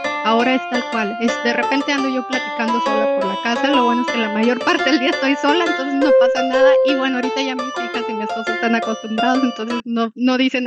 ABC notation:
X:1
M:4/4
L:1/8
Q:1/4=171
K:Dm
V:1 name="Cuban tres"
D2 F2 D F2 D- | D A d G2 D2 E | ^C2 E2 C E2 D- | D A d F2 D2 A |
F2 c2 f c2 F- | F A2 d F A2 f | F2 d2 f d2 E |]